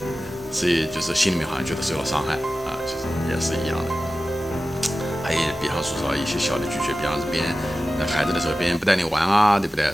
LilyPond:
\new Staff \with { instrumentName = "Grand piano" } { \time 6/8 \key c \minor \tempo 4. = 83 << { r4. r16 c'''8 r8. | \key c \major r4. r16 c'''8 r8. | r4. r16 c'''8 r8. | r4. r16 c'''8 r8. |
r4. r16 c'''8 r8. | \key f \dorian r4. r16 ees'''8 r8. | } \\ { c,16 g,16 g16 ees'16 c''16 g'16 ees''8 ees''16 g'16 c''16 ees'16 | c,16 g,16 g16 e'16 c''16 g'16 e''8 e''16 g'16 c''16 e'16 | <e,, e,>16 e16 g16 e'16 c''16 g'16 e''8 e''16 g'16 c''16 e'16 | <f,, f,>16 c16 a16 e'16 c''16 a'16 e''8 e''16 a'16 c''16 e'16 |
a,,16 a,16 c'16 f'16 c''16 f'16 f''8 f''16 c''16 f'16 c'16 | aes,,16 ees,16 c'16 f'16 ees''16 c''16 f''8 f''16 c''16 ees''16 f'16 | } >> }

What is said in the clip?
所以就是心里面好像觉得受了伤害啊，就是也是一样的啊。还有比方说说一些小的拒绝，比方是别人孩子的时候，别人不带你玩啊，对不对？